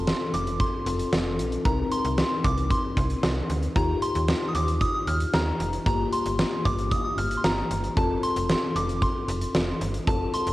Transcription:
Already playing: fm bass F1, tine electric piano C4 F4 A4, synth bell C6
0.07 snare, closed hi-hat
0.34 fm bass F1, synth bell D6, closed hi-hat
0.47 closed hi-hat
0.60 synth bell C6, kick, closed hi-hat
0.86 fm bass F1, tine electric piano C4 F4 A4, closed hi-hat
0.99 closed hi-hat
1.13 fm bass F1, snare, closed hi-hat
1.39 fm bass A#1, closed hi-hat
1.52 closed hi-hat
1.65 fm bass C2, tine electric piano C4 D#4 A#4, synth bell A#5, kick, closed hi-hat
1.92 synth bell C6, closed hi-hat
2.05 fm bass C2, closed hi-hat
2.18 snare, closed hi-hat
2.44 fm bass C2, synth bell D6, kick, closed hi-hat
2.58 closed hi-hat
2.70 synth bell C6, kick, closed hi-hat
2.97 fm bass C2, kick, closed hi-hat
3.10 closed hi-hat
3.23 fm bass C2, snare, closed hi-hat
3.50 fm bass D2, closed hi-hat
3.63 closed hi-hat
3.76 fm bass D#2, tine electric piano D#4 F4 G4, synth bell A#5, kick, closed hi-hat
4.02 synth bell C6, closed hi-hat
4.15 fm bass D#2, closed hi-hat
4.28 snare, closed hi-hat
4.48 synth bell D#6
4.55 fm bass D#2, synth bell D6, closed hi-hat
4.68 closed hi-hat
4.81 synth bell D#6, kick, closed hi-hat
4.94 synth bell D#6
5.07 fm bass D#2, synth bell F6, closed hi-hat
5.20 closed hi-hat
5.34 fm bass D#2, synth bell A#5, snare, closed hi-hat
5.60 fm bass F1, closed hi-hat
5.73 closed hi-hat
5.86 fm bass G1, tine electric piano A#3 F4 G4, synth bell A#5, kick, closed hi-hat
6.13 synth bell C6, closed hi-hat
6.26 fm bass G1, closed hi-hat
6.39 snare, closed hi-hat
6.65 fm bass G1, synth bell D6, kick, closed hi-hat
6.79 closed hi-hat
6.91 synth bell D#6, kick, closed hi-hat
7.05 synth bell D#6
7.18 fm bass G1, synth bell F6, closed hi-hat
7.31 closed hi-hat
7.37 synth bell C6
7.44 fm bass G1, synth bell A#5, snare, closed hi-hat
7.71 fm bass G1, closed hi-hat
7.84 closed hi-hat
7.97 fm bass F1, tine electric piano C4 F4 A4, synth bell A5, kick, closed hi-hat
8.23 synth bell C6, closed hi-hat
8.36 fm bass F1, closed hi-hat
8.49 snare, closed hi-hat
8.76 fm bass F1, synth bell D6, closed hi-hat
8.89 closed hi-hat
9.02 synth bell C6, kick, closed hi-hat
9.28 fm bass F1, closed hi-hat
9.41 closed hi-hat
9.55 fm bass F1, snare, closed hi-hat
9.81 fm bass G1, closed hi-hat
9.94 closed hi-hat
10.07 fm bass F1, tine electric piano C4 F4 A4, synth bell A5, kick, closed hi-hat
10.34 synth bell C6, closed hi-hat
10.47 fm bass F1, closed hi-hat

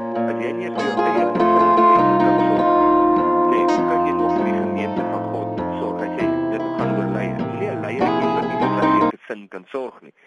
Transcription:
Already playing: steel-string acoustic guitar A#2 C#4
0.15 steel-string acoustic guitar A#2
0.75 steel-string acoustic guitar G#2 G#4
0.97 steel-string acoustic guitar F4 G#4
1.14 steel-string acoustic guitar G2 F4
1.35 steel-string acoustic guitar F2, upright bass F2
1.40 steel-string acoustic guitar A3 F4
1.59 steel-string acoustic guitar A3 F4
1.76 steel-string acoustic guitar A3 F4, muted upright bass stroke
1.95 upright bass C2, steel-string acoustic guitar F2 D#4
1.99 steel-string acoustic guitar C4
2.19 steel-string acoustic guitar C4 D#4
2.38 steel-string acoustic guitar C4 D#4
2.54 upright bass D2, steel-string acoustic guitar F2
2.59 steel-string acoustic guitar F4
3.16 upright bass E2, steel-string acoustic guitar F2
3.57 steel-string acoustic guitar C4, muted upright bass stroke
3.68 steel-string acoustic guitar D#4
3.77 upright bass F2, steel-string acoustic guitar F2 D#4
4.19 steel-string acoustic guitar D#4
4.36 steel-string acoustic guitar F2 A3, upright bass G2
4.78 steel-string acoustic guitar A4
4.96 steel-string acoustic guitar F2, upright bass A2
5.58 upright bass F2, steel-string acoustic guitar F2
5.99 steel-string acoustic guitar D#4
6.19 upright bass E2, steel-string acoustic guitar C3 E4
6.60 steel-string acoustic guitar E4
6.79 upright bass C2, steel-string acoustic guitar C3 A#3
7.39 upright bass A1, steel-string acoustic guitar C3
7.99 upright bass A#1, steel-string acoustic guitar C3 E4 G#4
8.22 steel-string acoustic guitar E4 G#4
8.42 steel-string acoustic guitar E4 G#4
8.60 upright bass C2, steel-string acoustic guitar C3 C4 D#4
8.82 steel-string acoustic guitar C4 D#4
9.01 steel-string acoustic guitar A#3 C4 D#4

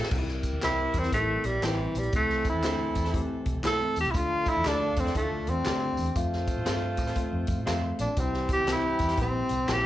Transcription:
Already playing: saxophone section E3 C4 A4
0.03 snare
0.11 fingered electric bass C2, saxophone section G3 E4 A#4, tine electric piano G3 C4 D#4, kick, crash, tambourine
0.18 tine electric piano E4
0.28 snare
0.43 kick, closed hi-hat, tambourine
0.53 fingered electric bass D2
0.61 fingered electric bass C2, tine electric piano G3 C4 E4, clean electric guitar C4 E4 G4 C5, tenor saxophone E4, snare, clap, closed hi-hat, tambourine
0.94 fingered electric bass E2, kick, closed hi-hat, tambourine
0.98 tenor saxophone C4
1.02 clean electric guitar C4 E4 G4 C5, snare, closed hi-hat
1.12 fingered electric bass A1, tine electric piano G3 C4 D#4, tenor saxophone A3, kick, closed hi-hat, tambourine
1.19 tine electric piano E4
1.44 fingered electric bass A#1, tenor saxophone G3, closed hi-hat
1.62 fingered electric bass A1, tenor saxophone E3, tine electric piano G3 C4 D#4, clean electric guitar C4 E4 G4 C5, snare, clap, closed hi-hat, tambourine
1.69 tine electric piano E4
1.95 fingered electric bass A#1, tenor saxophone G3, closed hi-hat, tambourine
2.03 closed hi-hat
2.12 fingered electric bass C2, saxophone section E3 C4 A4, tine electric piano A3 C4 E4, tenor saxophone A3, kick, closed hi-hat, tambourine
2.30 snare
2.44 kick, closed hi-hat, tambourine
2.49 tenor saxophone E4
2.54 fingered electric bass E2
2.63 fingered electric bass D2, tine electric piano A3 C4 D4, clean electric guitar C4 E4 A4 C5, snare, clap, closed hi-hat, tambourine
2.95 fingered electric bass E2, kick, closed hi-hat, tambourine
3.04 clean electric guitar C4 E4 A4 C5, snare, closed hi-hat
3.13 tine electric piano A3 C4 G4, kick, closed hi-hat
3.46 fingered electric bass C2, kick, closed hi-hat
3.55 fingered electric bass C2
3.63 tine electric piano A3 C4 E4, clean electric guitar C4 E4 A4 C5, tenor saxophone A4, snare, clap, closed hi-hat, tambourine
3.96 fingered electric bass E2, closed hi-hat, tambourine
4.01 tenor saxophone G4
4.05 fingered electric bass C2, closed hi-hat
4.11 fingered electric bass D2, saxophone section F3 D4 A4, tine electric piano A3 D4 F4, tenor saxophone E4, kick, closed hi-hat, tambourine
4.17 tenor saxophone F4
4.46 tenor saxophone E4, kick, closed hi-hat, tambourine
4.57 fingered electric bass E2
4.64 fingered electric bass D2, tine electric piano A3 D4 F4, clean electric guitar D4 F4 A4 D5, tenor saxophone D4, snare, clap, closed hi-hat, tambourine
4.96 fingered electric bass F2, tenor saxophone C4, kick, closed hi-hat, tambourine
5.05 clean electric guitar D4 F4 A4 D5, snare, closed hi-hat
5.15 fingered electric bass D2, tine electric piano A3 D4 E4, tenor saxophone A3, kick, closed hi-hat, tambourine
5.22 tine electric piano F4
5.47 fingered electric bass E2, tenor saxophone C4, closed hi-hat
5.64 fingered electric bass D2, tine electric piano A3 D4 G4, clean electric guitar D4 F4 A4 D5, snare, clap, closed hi-hat, tambourine
5.97 fingered electric bass E2, open hi-hat, tambourine
6.06 closed hi-hat
6.15 fingered electric bass F2, tine electric piano A3 C4 F4, saxophone section A3 F4 C5, kick, closed hi-hat, tambourine
6.33 snare
6.47 kick, closed hi-hat, tambourine
6.57 fingered electric bass A2
6.65 fingered electric bass G2, tine electric piano A3 C4 F4, clean electric guitar C4 F4 A4 C5, snare, clap, closed hi-hat, tambourine
6.97 fingered electric bass A2, kick, closed hi-hat, tambourine
7.07 clean electric guitar C4 F4 A4 C5, snare, closed hi-hat
7.16 tine electric piano A3 C4 F4, kick, closed hi-hat, tambourine
7.33 fingered electric bass F2
7.47 fingered electric bass F2, kick, closed hi-hat, tambourine
7.58 fingered electric bass A2
7.66 fingered electric bass F2, tine electric piano A3 C4 F4, clean electric guitar C4 F4 A4 C5, snare, clap, closed hi-hat, tambourine
7.99 fingered electric bass A#1, tenor saxophone D4, closed hi-hat, tambourine
8.17 fingered electric bass C2, saxophone section E3 C4 G4, tine electric piano G3 C4 E4, tenor saxophone C4, kick, closed hi-hat, tambourine
8.34 snare
8.49 tenor saxophone G4, kick, closed hi-hat, tambourine
8.59 fingered electric bass D2
8.67 fingered electric bass C2, tine electric piano G3 C4 G4, clean electric guitar C4 E4 G4 C5, snare, clap, closed hi-hat, tambourine
8.72 tenor saxophone E4
8.99 fingered electric bass E2, kick, closed hi-hat, tambourine
9.09 clean electric guitar C4 E4 G4 C5, snare, closed hi-hat
9.17 fingered electric bass A#1, tine electric piano G3 C4 E4, kick, closed hi-hat
9.22 tenor saxophone C4
9.49 fingered electric bass C2, closed hi-hat, tambourine
9.67 fingered electric bass A#1, tine electric piano G3 C4 E4, clean electric guitar C4 E4 G4 C5, snare, clap, closed hi-hat, tambourine
9.73 tenor saxophone G4

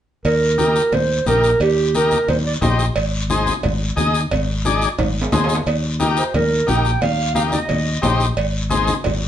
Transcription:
0.25 fingered electric bass D#2, clarinet A#4, cowbell, long guiro
0.58 transistor combo organ D#4 G4 A#4, clarinet A#4, high conga, short guiro
0.76 short guiro
0.92 fingered electric bass D#2, clarinet C5, cowbell, low conga, long guiro
1.26 fingered electric bass A#1, transistor combo organ D#4 G4 A#4, clarinet A#4, high conga, short guiro
1.44 short guiro
1.60 fingered electric bass D#2, clarinet G4, cowbell, long guiro
1.95 transistor combo organ D#4 G4 A#4, clarinet A#4, high conga, short guiro
2.11 high conga, short guiro
2.28 fingered electric bass D#2, clarinet C5, cowbell, low conga, long guiro
2.47 clarinet D5
2.61 fingered electric bass A#1, transistor combo organ D#4 G4 C5, clarinet D#5, high conga, low conga, low timbale, short guiro
2.79 short guiro
2.96 fingered electric bass G#1, cowbell, long guiro
3.29 transistor combo organ D#4 G#4 C5, high conga, short guiro
3.46 high conga, short guiro
3.63 fingered electric bass G#1, cowbell, low conga, long guiro
3.96 fingered electric bass D#2, transistor combo organ D#4 G#4 D#5, high conga, short guiro
4.15 short guiro
4.31 fingered electric bass G#1, cowbell, low conga, long guiro
4.65 transistor combo organ D#4 G#4 D5, high conga, short guiro
4.82 short guiro
4.98 fingered electric bass G#1, cowbell, low conga, high timbale, long guiro
5.22 low timbale
5.32 fingered electric bass D#2, transistor combo organ D#4 G#4 C5, high conga, low conga, low timbale, short guiro
5.44 low timbale
5.49 short guiro
5.55 low timbale
5.66 fingered electric bass D#2, cowbell, long guiro
6.00 transistor combo organ D#4 G4 A#4, high conga, short guiro
6.17 clarinet C5, short guiro
6.34 fingered electric bass D#2, clarinet A#4, cowbell, low conga, long guiro
6.67 fingered electric bass A#1, transistor combo organ D#4 G4 A#4, clarinet G5, high conga, short guiro
6.85 short guiro
7.01 fingered electric bass D#2, clarinet F5, cowbell, low conga, long guiro
7.35 transistor combo organ D#4 G4 A#4, clarinet F5, high conga, short guiro
7.52 clarinet D#5, high conga, short guiro
7.69 fingered electric bass D#2, cowbell, low conga, long guiro
8.02 fingered electric bass A#1, transistor combo organ D#4 G4 C5, high conga, low timbale, short guiro
8.20 short guiro
8.37 fingered electric bass G#1, cowbell, long guiro
8.70 transistor combo organ D#4 G#4 C5, high conga, short guiro
8.88 high conga, short guiro
9.04 fingered electric bass G#1, cowbell, low conga, long guiro

